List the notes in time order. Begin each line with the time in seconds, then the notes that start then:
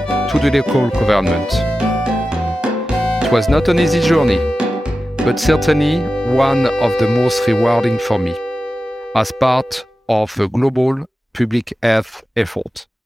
Already playing: G1
0.07 G3 B3 D4 G4 B4 D5 F#5
0.11 davul high
0.25 davul high
0.31 D2 B4 E5
0.36 davul high
0.53 davul high
0.64 G3 B3 D4 G4 B4 D5
0.69 davul high
0.90 G1 G4 C5
0.95 davul high, davul low
1.23 G3 B3 D4 G4 B4 D5, davul high
1.50 A1 C5 E5, davul low
1.67 davul high
1.80 A3 C4 E4 A4 C5 D5 F#5, davul high
2.06 A3 C4 E4 A4 C5 E5 G5, davul high
2.19 davul high
2.25 E5 G5
2.31 E2 C5 F#5, davul high
2.48 davul high
2.64 A3 C4 E4 A4 C5, davul high
2.89 A1 C5 F#5, davul high, davul low
3.22 A3 C4 E4 A4 C5 E5, davul high
3.48 G1 G4, davul low
3.54 B4
3.76 G3 B3 D4 G4 B4, davul high
3.90 davul high
4.03 G3 B3 D4 G4 B4, davul high
4.16 davul high
4.28 D2, davul high
4.60 G3 B3 D4 G4 B4, davul high
4.73 davul high
4.86 G1, davul high, davul low
5.18 G3 B3 D4 G4 B4, davul high
5.32 davul high
5.42 G1 B3 D4, davul low
5.46 G4 B4